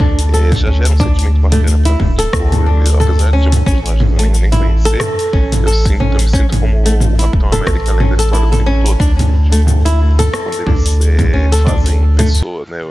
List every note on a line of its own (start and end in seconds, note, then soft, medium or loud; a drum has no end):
0.00 0.62 D2 medium
0.00 0.18 D4 medium
0.00 kick loud
0.00 mid tom medium
0.19 open hi-hat medium
0.19 cabasa medium
0.34 0.51 A4 medium
0.34 cabasa medium
0.52 kick loud
0.52 mid tom medium
0.52 open hi-hat soft
0.52 cabasa soft
0.67 1.95 D2 medium
0.67 0.85 C#4 medium
0.85 open hi-hat medium
0.85 cabasa medium
1.00 1.11 D4 loud
1.00 kick loud
1.00 mid tom medium
1.00 cabasa medium
1.19 open hi-hat soft
1.19 cabasa soft
1.52 1.60 A3 medium
1.52 mid tom medium
1.52 open hi-hat medium
1.52 cabasa medium
1.67 cabasa medium
1.85 1.99 E4 medium
1.85 open hi-hat soft
1.85 cabasa soft
2.00 2.27 D1 medium
2.00 kick loud
2.00 mid tom medium
2.18 2.65 A4 loud
2.18 open hi-hat medium
2.18 cabasa medium
2.33 3.62 D2 medium
2.33 kick loud
2.33 cross-stick medium
2.33 cabasa medium
2.52 mid tom medium
2.52 open hi-hat soft
2.52 cabasa soft
2.66 2.84 D4 medium
2.86 open hi-hat medium
2.86 cabasa medium
3.00 3.18 A4 medium
3.00 mid tom medium
3.00 cabasa medium
3.19 open hi-hat soft
3.19 cabasa soft
3.33 3.51 C#4 medium
3.52 mid tom medium
3.52 open hi-hat medium
3.52 cabasa medium
3.66 4.95 A1 loud
3.66 3.77 C#4 loud
3.66 kick loud
3.66 cabasa medium
3.86 open hi-hat soft
3.86 cabasa soft
4.00 mid tom medium
4.19 4.27 A3 medium
4.19 open hi-hat medium
4.19 cabasa medium
4.34 cabasa medium
4.52 4.66 E4 medium
4.52 mid tom medium
4.52 open hi-hat soft
4.52 cabasa soft
4.85 5.32 A4 loud
4.85 open hi-hat medium
4.85 cabasa medium
5.00 cross-stick medium
5.00 mid tom medium
5.00 cabasa medium
5.19 open hi-hat soft
5.19 cabasa soft
5.33 5.95 A1 medium
5.33 5.51 C#4 medium
5.33 kick loud
5.52 mid tom medium
5.52 open hi-hat medium
5.52 cabasa medium
5.67 5.85 A4 medium
5.67 cabasa medium
5.85 kick loud
5.85 open hi-hat soft
5.85 cabasa soft
6.00 7.29 A1 medium
6.00 6.18 C#4 medium
6.00 mid tom medium
6.19 open hi-hat medium
6.19 cabasa medium
6.33 6.44 C#4 loud
6.33 kick loud
6.33 cabasa medium
6.52 mid tom medium
6.52 open hi-hat soft
6.52 cabasa soft
6.85 6.94 A3 medium
6.85 open hi-hat medium
6.85 cabasa medium
7.00 mid tom medium
7.00 cabasa medium
7.19 7.33 E4 medium
7.19 open hi-hat soft
7.19 cabasa soft
7.33 7.61 E1 medium
7.33 kick loud
7.52 7.99 A4 medium
7.52 mid tom medium
7.52 open hi-hat medium
7.52 cabasa medium
7.67 8.95 A1 medium
7.67 kick loud
7.67 cross-stick medium
7.67 cabasa medium
7.86 open hi-hat soft
7.86 cabasa soft
8.00 8.11 C#4 medium
8.00 mid tom medium
8.19 8.32 A4 medium
8.19 open hi-hat soft
8.19 cabasa medium
8.33 8.51 E4 medium
8.33 cabasa medium
8.52 8.60 A4 medium
8.52 mid tom medium
8.52 open hi-hat soft
8.52 cabasa soft
8.66 8.83 C#4 loud
8.86 open hi-hat medium
8.86 cabasa medium
9.00 10.29 D2 loud
9.00 9.11 D4 loud
9.00 kick loud
9.00 cabasa medium
9.19 mid tom medium
9.19 open hi-hat soft
9.19 cabasa soft
9.52 9.60 A3 medium
9.52 open hi-hat medium
9.52 cabasa medium
9.67 mid tom medium
9.67 cabasa medium
9.85 9.99 E4 medium
9.85 open hi-hat soft
9.85 cabasa soft
10.19 10.65 A4 medium
10.19 mid tom medium
10.19 open hi-hat medium
10.19 cabasa medium
10.34 cross-stick medium
10.34 cabasa medium
10.52 open hi-hat soft
10.52 cabasa soft
10.66 11.29 D2 medium
10.66 10.85 D4 medium
10.66 kick loud
10.66 mid tom medium
10.86 open hi-hat medium
10.86 cabasa medium
11.01 cabasa medium
11.19 kick loud
11.19 mid tom medium
11.19 open hi-hat soft
11.19 cabasa soft
11.33 12.43 D2 medium
11.33 11.51 C#4 medium
11.52 11.66 A4 medium
11.52 open hi-hat soft
11.52 cabasa medium
11.66 11.77 D4 loud
11.66 kick loud
11.66 mid tom medium
11.66 cabasa medium
11.86 open hi-hat soft
11.86 cabasa soft
12.19 12.27 A3 medium
12.19 mid tom medium
12.19 open hi-hat medium
12.19 cabasa medium
12.35 cabasa medium